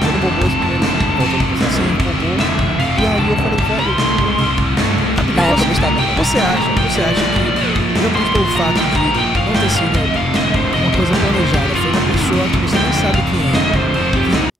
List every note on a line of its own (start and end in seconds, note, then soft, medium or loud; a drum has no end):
0.01 0.19 D2 medium
0.01 0.20 F2 medium
0.01 0.21 D3 medium
0.01 0.61 A5 medium
0.01 snare loud
0.01 crash medium
0.21 0.39 F1 loud
0.21 0.40 F2 medium
0.21 0.40 D3 medium
0.21 crash medium
0.41 0.59 F1 loud
0.41 0.59 F2 medium
0.41 0.59 C3 loud
0.41 kick loud
0.41 crash medium
0.60 0.78 F1 medium
0.60 0.79 F2 medium
0.60 0.79 C3 medium
0.60 1.39 A5 loud
0.60 crash medium
0.80 0.98 F1 medium
0.80 0.99 F2 medium
0.80 0.99 D3 medium
0.80 snare loud
0.80 crash medium
1.00 1.18 F1 loud
1.00 1.18 F2 medium
1.00 1.19 D3 medium
1.00 kick medium
1.00 crash medium
1.19 1.38 F1 medium
1.19 1.37 F2 medium
1.19 1.38 C3 loud
1.19 crash medium
1.39 1.58 F1 medium
1.39 1.57 F2 medium
1.39 1.58 C3 medium
1.39 kick medium
1.39 crash medium
1.58 1.78 C2 medium
1.58 1.76 F2 medium
1.58 1.77 D3 medium
1.58 snare loud
1.58 crash medium
1.78 1.98 F1 medium
1.78 1.97 F2 medium
1.78 1.98 D3 medium
1.78 crash medium
1.98 2.18 F1 loud
1.98 2.16 F2 medium
1.98 2.16 C3 medium
1.98 kick loud
1.98 crash medium
2.18 2.37 F1 medium
2.18 2.36 F2 medium
2.18 2.37 C3 medium
2.18 crash medium
2.37 2.57 F1 loud
2.37 2.56 F2 medium
2.37 2.57 D3 medium
2.37 2.79 E5 loud
2.37 snare loud
2.37 crash medium
2.57 2.77 F1 medium
2.57 2.76 F2 medium
2.57 2.77 D3 medium
2.57 kick medium
2.57 crash medium
2.77 2.96 F1 medium
2.77 2.96 F2 medium
2.77 2.96 C3 medium
2.77 2.98 F5 medium
2.77 crash medium
2.97 3.17 F1 medium
2.97 3.16 F2 medium
2.97 3.17 C3 medium
2.97 3.18 G5 medium
2.97 kick medium
2.97 crash medium
3.17 3.36 D2 medium
3.17 3.37 F2 medium
3.17 3.37 D3 medium
3.17 3.77 A5 medium
3.17 high tom medium
3.38 3.56 A#1 medium
3.38 3.57 F2 medium
3.38 3.58 D3 medium
3.38 floor tom loud
3.58 3.77 C2 loud
3.58 3.77 C3 medium
3.58 3.78 G3 medium
3.58 kick loud
3.58 crash medium
3.78 3.96 C2 medium
3.78 3.97 C3 medium
3.78 3.97 G3 medium
3.78 4.56 C6 loud
3.78 crash medium
3.97 4.16 C2 medium
3.97 4.16 C3 medium
3.97 4.17 A3 loud
3.97 snare loud
3.97 crash medium
4.18 4.36 C2 medium
4.18 4.36 C3 medium
4.18 4.37 A3 medium
4.18 kick medium
4.18 crash medium
4.38 4.56 C2 medium
4.38 4.57 C3 medium
4.38 4.57 G3 loud
4.38 crash medium
4.58 4.76 C2 medium
4.58 4.76 C3 medium
4.58 4.76 G3 medium
4.58 kick medium
4.58 crash medium
4.77 4.96 G2 medium
4.77 4.96 C3 medium
4.77 4.96 A3 medium
4.77 snare loud
4.77 crash medium
4.97 5.15 C2 loud
4.97 5.16 C3 medium
4.97 5.17 A3 medium
4.97 crash medium
5.17 5.36 C2 loud
5.17 5.36 C3 medium
5.17 5.36 G3 loud
5.17 kick loud
5.17 crash medium
5.37 5.55 C2 medium
5.37 5.55 C3 medium
5.37 5.56 G3 medium
5.37 5.57 A#5 loud
5.37 crash medium
5.56 5.75 C2 medium
5.56 5.76 C3 medium
5.56 5.76 A3 medium
5.56 5.78 G5 medium
5.56 snare loud
5.56 crash medium
5.77 5.95 C2 loud
5.77 5.95 C3 medium
5.77 5.96 A3 medium
5.77 5.97 A#5 loud
5.77 kick medium
5.77 crash medium
5.98 6.15 C2 medium
5.98 6.15 C3 medium
5.98 6.15 G3 loud
5.98 6.17 G5 medium
5.98 crash medium
6.16 6.35 C2 medium
6.16 6.35 C3 medium
6.16 6.35 G3 loud
6.16 6.37 A#5 loud
6.16 kick medium
6.16 crash medium
6.36 6.55 A#1 medium
6.36 6.55 C3 medium
6.36 6.55 A3 medium
6.36 6.57 G5 medium
6.36 snare loud
6.36 crash medium
6.56 6.75 A1 medium
6.56 6.74 C3 medium
6.56 6.75 A3 medium
6.56 6.76 A#5 medium
6.56 crash medium
6.75 6.94 A#1 loud
6.75 6.94 A#2 medium
6.75 6.95 F3 medium
6.75 6.96 G5 medium
6.75 kick loud
6.75 crash medium
6.96 7.15 A#1 medium
6.96 7.15 A#2 medium
6.96 7.15 F3 medium
6.96 7.74 D5 loud
6.96 crash medium
7.16 7.34 A#1 medium
7.16 7.34 A#2 medium
7.16 7.34 G3 loud
7.16 snare loud
7.16 crash medium
7.36 7.54 A#1 loud
7.36 7.54 A#2 medium
7.36 7.54 G3 loud
7.36 kick medium
7.36 crash medium
7.56 7.74 A#1 medium
7.56 7.74 A#2 medium
7.56 7.75 F3 medium
7.56 crash medium
7.75 7.94 A#1 loud
7.75 7.94 A#2 medium
7.75 7.95 F3 medium
7.75 kick medium
7.75 crash medium
7.95 8.14 F2 medium
7.95 8.14 A#2 medium
7.95 8.14 G3 medium
7.95 snare loud
7.95 crash medium
8.15 8.33 A#1 loud
8.15 8.34 A#2 medium
8.15 8.34 G3 medium
8.15 8.54 C6 loud
8.15 crash medium
8.35 8.53 A#1 loud
8.35 8.54 A#2 medium
8.35 8.54 F3 medium
8.35 kick loud
8.35 crash medium
8.55 8.73 A#1 medium
8.55 8.73 A#2 medium
8.55 8.74 F3 medium
8.55 8.75 A#5 loud
8.55 crash medium
8.75 8.94 A#1 medium
8.75 8.94 A#2 medium
8.75 8.94 G3 loud
8.75 8.96 G5 medium
8.75 snare loud
8.75 crash medium
8.95 9.13 A#1 medium
8.95 9.13 A#2 medium
8.95 9.14 G3 medium
8.95 9.15 A#5 loud
8.95 kick medium
8.95 crash medium
9.14 9.33 A#1 medium
9.14 9.33 A#2 medium
9.14 9.33 F3 loud
9.14 9.36 G5 loud
9.14 crash medium
9.34 9.53 A#1 medium
9.34 9.53 A#2 medium
9.34 9.53 F3 medium
9.34 9.55 F5 medium
9.34 kick medium
9.34 crash medium
9.54 9.73 G1 medium
9.54 9.73 A#2 medium
9.54 9.74 G3 loud
9.54 9.75 G5 medium
9.54 snare loud
9.54 crash medium
9.74 9.93 A#1 loud
9.74 9.93 A#2 medium
9.74 9.93 G3 medium
9.74 9.95 F5 medium
9.74 crash medium
9.94 10.12 F1 medium
9.94 10.13 F2 medium
9.94 10.13 C3 medium
9.94 10.15 D#5 medium
9.94 kick loud
9.94 crash medium
10.14 10.32 F1 medium
10.14 10.33 F2 medium
10.14 10.33 C3 medium
10.14 10.35 F5 medium
10.14 crash medium
10.34 10.52 F1 medium
10.34 10.53 F2 medium
10.34 10.53 D3 medium
10.34 10.55 D#5 medium
10.34 snare loud
10.34 crash medium
10.54 10.72 F1 medium
10.54 10.73 F2 medium
10.54 10.74 D3 medium
10.54 10.74 C5 loud
10.54 kick medium
10.54 crash medium
10.73 10.92 F1 medium
10.73 10.93 F2 medium
10.73 10.93 C3 loud
10.73 10.94 D#5 loud
10.73 crash medium
10.92 11.12 F1 medium
10.92 11.13 F2 medium
10.92 11.13 C3 medium
10.92 11.14 C5 medium
10.92 kick loud
10.92 crash medium
11.13 11.33 C2 medium
11.13 11.33 F2 medium
11.13 11.33 D3 loud
11.13 11.33 G4 medium
11.13 snare loud
11.13 crash medium
11.34 11.53 F1 medium
11.34 11.53 F2 medium
11.34 11.54 D3 medium
11.34 11.53 C5 loud
11.34 crash medium
11.53 11.72 F1 loud
11.53 11.73 F2 medium
11.53 11.73 C3 loud
11.53 11.73 G4 medium
11.53 kick loud
11.53 crash medium
11.74 11.92 F1 medium
11.74 11.92 F2 medium
11.74 11.93 C3 medium
11.74 12.29 F4 loud
11.74 crash medium
11.93 12.13 F1 medium
11.93 12.12 F2 medium
11.93 12.13 D3 loud
11.93 snare loud
11.93 crash medium
12.13 12.31 F1 medium
12.13 12.32 F2 medium
12.13 12.32 D3 medium
12.13 kick medium
12.13 crash medium
12.33 12.52 F1 medium
12.33 12.51 F2 loud
12.33 12.52 C3 loud
12.33 crash medium
12.53 12.71 F1 medium
12.53 12.72 F2 medium
12.53 12.72 C3 medium
12.53 kick medium
12.53 crash medium
12.72 12.92 D2 loud
12.72 12.91 F2 medium
12.72 12.91 D3 medium
12.72 13.13 G5 loud
12.72 snare loud
12.72 crash medium
12.92 13.12 F1 loud
12.92 13.11 F2 medium
12.92 13.11 D3 medium
12.92 crash medium
13.13 13.31 F1 loud
13.13 13.31 F2 medium
13.13 13.31 C3 medium
13.13 13.53 F5 loud
13.13 kick loud
13.13 crash medium
13.34 13.51 F1 medium
13.34 13.52 F2 medium
13.34 13.52 C3 medium
13.34 crash medium
13.53 13.72 F1 loud
13.53 13.72 F2 medium
13.53 13.72 D3 loud
13.53 13.73 D#5 loud
13.53 snare loud
13.53 crash medium
13.73 13.91 F1 medium
13.73 13.92 F2 medium
13.73 13.92 D3 medium
13.73 14.13 C5 loud
13.73 kick medium
13.73 crash medium
13.94 14.11 F1 loud
13.94 14.12 F2 loud
13.94 14.12 C3 loud
13.94 crash medium
14.13 14.31 F1 medium
14.13 14.32 F2 medium
14.13 14.32 C3 loud
14.13 14.34 G4 loud
14.13 kick medium
14.13 crash medium
14.32 14.50 C2 loud
14.32 14.50 F2 medium
14.32 14.50 D3 medium
14.32 14.50 D#4 loud
14.32 snare loud
14.32 crash medium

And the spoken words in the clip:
Quando bombou esse primeiro vídeo, voltando com o Sim. bombou. E aí eu falei, velho, porra. Rapidinho, Na você- época, meu Instagram. Ah, Você acha, você acha que exatamente pelo fato de não ter sido uma coisa planejada, foi uma pessoa que você nem sabe quem é, que